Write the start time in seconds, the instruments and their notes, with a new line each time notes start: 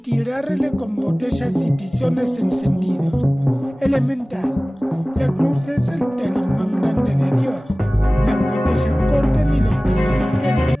0.11 reed electric piano C#3, kick, closed hi-hat
0.25 closed hi-hat
0.35 closed hi-hat
0.49 reed electric piano F#3, closed hi-hat
0.60 snare, closed hi-hat
0.73 snare, high conga
0.84 closed hi-hat
0.97 snare, closed hi-hat
1.07 reed electric piano E3, kick, closed hi-hat
1.22 snare
1.31 reed electric piano C#3, closed hi-hat, high conga, low conga
1.45 reed electric piano F#3, kick, closed hi-hat
1.55 reed electric piano E3, snare, closed hi-hat
1.69 reed electric piano C#3, closed hi-hat
1.80 closed hi-hat
1.93 reed electric piano B2, closed hi-hat, high conga
2.04 reed electric piano E3, kick, closed hi-hat
2.16 reed electric piano B3, snare, closed hi-hat
2.27 closed hi-hat
2.41 reed electric piano F#3, snare, closed hi-hat
2.51 snare, closed hi-hat
2.64 reed electric piano C#3, snare, high conga
2.75 reed electric piano F#3, closed hi-hat
2.89 snare, closed hi-hat
2.99 reed electric piano E3, kick, closed hi-hat
3.13 reed electric piano B3, low conga
3.23 reed electric piano C#3, kick, closed hi-hat, high conga
3.37 closed hi-hat
3.47 reed electric piano B2, snare, closed hi-hat
3.62 snare
3.71 closed hi-hat
3.85 closed hi-hat, high conga
3.95 reed electric piano C#3, kick, closed hi-hat
4.09 closed hi-hat
4.19 closed hi-hat
4.33 reed electric piano F#3, closed hi-hat
4.42 snare, closed hi-hat
4.56 snare, high conga
4.68 closed hi-hat
4.81 snare, closed hi-hat
4.91 reed electric piano E3, kick, closed hi-hat
5.05 snare
5.16 reed electric piano C#3, closed hi-hat, high conga, low conga
5.28 reed electric piano F#3, kick, closed hi-hat
5.39 reed electric piano E3, snare, closed hi-hat
5.53 reed electric piano C#3, closed hi-hat
5.63 closed hi-hat
5.77 reed electric piano B2, closed hi-hat, high conga
5.88 reed electric piano E3, kick, closed hi-hat
6.01 reed electric piano B3, snare, closed hi-hat
6.11 closed hi-hat
6.25 reed electric piano F#3, snare, closed hi-hat
6.36 snare, closed hi-hat
6.49 reed electric piano C#3, snare, high conga
6.60 reed electric piano F#3, closed hi-hat
6.72 snare, closed hi-hat
6.83 reed electric piano E3, snare, closed hi-hat
6.97 reed electric piano B3, snare, low conga
7.08 reed electric piano C#3, closed hi-hat, high conga
7.21 snare, closed hi-hat
7.32 reed electric piano B2, snare, closed hi-hat
7.45 snare
7.55 closed hi-hat
7.69 closed hi-hat, high conga
7.79 detuned saw bass G#1, reed electric piano G#2, tonewheel organ C3 G#3 F#4, kick, closed hi-hat
7.93 detuned saw bass G#1, closed hi-hat
8.04 string section G#3 F#4 C5, closed hi-hat
8.17 detuned saw bass G#1, reed electric piano C3, closed hi-hat
8.27 snare, closed hi-hat
8.40 snare, high conga
8.52 string section G#3 F#4 C5, closed hi-hat
8.65 detuned saw bass D#2, string section G#3 F#4 C5, snare, closed hi-hat
8.75 reed electric piano C3, kick, closed hi-hat
8.90 snare
8.99 detuned saw bass G#1, reed electric piano G#2, string section G#3 F#4 C5, closed hi-hat, high conga, low conga
9.13 reed electric piano C3, kick, closed hi-hat
9.23 reed electric piano C3, snare, closed hi-hat
9.37 reed electric piano G#2, closed hi-hat
9.48 closed hi-hat
9.61 reed electric piano F#2, closed hi-hat, high conga
9.71 detuned saw bass G#1, reed electric piano C3, kick, closed hi-hat
9.85 detuned saw bass G#1, reed electric piano F#3, snare, closed hi-hat
9.96 string section G#3 F#4 C5, closed hi-hat
10.09 detuned saw bass G#1, reed electric piano C3, snare, closed hi-hat
10.20 snare, closed hi-hat
10.33 reed electric piano G#2, snare, high conga
10.44 reed electric piano C3, string section G#3 F#4 F#5, closed hi-hat
10.57 detuned saw bass D#2, string section G#3 F#4 C5, snare, closed hi-hat
10.68 reed electric piano C3, kick, closed hi-hat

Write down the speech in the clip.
tirarle con botellas y tizones encendidos. Elemental. La cruz es el talismán grande de Dios. Las botellas cortan y los tizones queman,